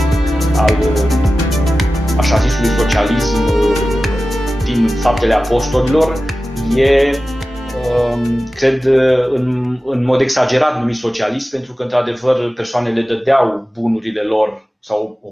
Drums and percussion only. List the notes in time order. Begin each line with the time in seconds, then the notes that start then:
0.12 kick, shaker
0.27 shaker
0.41 shaker
0.55 shaker
0.69 finger snap, kick, shaker
0.83 shaker
0.97 shaker
1.11 shaker
1.25 kick, shaker
1.39 mid tom, shaker
1.52 shaker
1.67 shaker
1.80 finger snap, kick, shaker
1.95 shaker
2.09 shaker
2.22 shaker
2.37 kick, shaker
2.50 shaker
2.65 shaker
2.79 shaker
2.92 finger snap, kick, shaker
3.06 shaker
3.20 shaker
3.35 shaker
3.48 kick, shaker
3.62 shaker
3.76 mid tom, shaker
3.90 shaker
4.04 finger snap, kick, shaker
4.19 shaker
4.31 shaker
4.47 shaker
4.61 kick, shaker
4.75 shaker
4.89 shaker
5.03 shaker
5.17 finger snap, kick, shaker
5.31 shaker
5.45 shaker
5.59 shaker
5.73 kick, shaker
5.87 mid tom, shaker
6.01 shaker
6.16 shaker
6.29 finger snap, kick, shaker
6.44 shaker
6.57 shaker
6.71 shaker
6.85 kick, shaker
6.99 shaker
7.13 shaker
7.27 shaker
7.41 finger snap, kick, shaker
7.56 shaker
7.69 shaker
7.84 shaker
7.97 kick, shaker
8.12 shaker
8.25 mid tom, shaker
8.39 shaker
8.53 finger snap, kick, shaker
8.67 shaker
8.82 shaker
8.96 shaker
9.09 kick, mid tom, shaker
9.24 shaker
9.37 shaker
9.51 shaker
9.65 finger snap, kick, shaker
9.79 shaker
9.93 shaker
10.07 shaker
10.21 kick, shaker
10.35 mid tom, shaker
10.49 shaker
10.64 shaker
10.77 finger snap, kick, shaker
10.91 shaker
11.06 shaker
11.19 shaker